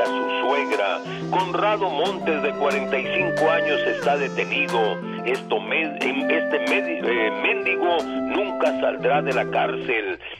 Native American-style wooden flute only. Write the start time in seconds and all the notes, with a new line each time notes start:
Already playing: B4
1.05 G4
2.21 E5 F5
3.03 D5
4.04 A4
4.54 C5
5.04 A4
6.20 D5
7.01 C5
7.06 B4
7.52 G4
8.01 E5
8.99 G4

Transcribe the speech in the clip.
a su suegra. Conrado Montes, de 45 años, está detenido. Esto em- este eh, mendigo nunca saldrá de la cárcel.